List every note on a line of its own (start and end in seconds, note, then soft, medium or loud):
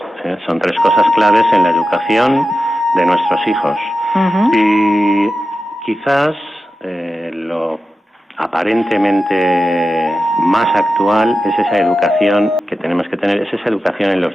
0.76 1.83 A#5 loud
1.81 2.37 G#5 medium
2.36 2.45 A#5 loud
2.43 2.51 G#5 medium
2.49 3.26 A#5 loud
3.25 3.78 G#5 medium
3.76 4.65 A#5 medium
4.65 4.90 B5 medium
4.90 5.16 A#5 medium
5.16 5.40 B5 medium
5.40 6.29 A#5 medium
8.69 10.09 G#5 loud
10.07 11.09 A#5 loud
11.07 11.68 G#5 medium
11.67 12.11 F5 medium
12.10 12.59 D#5 medium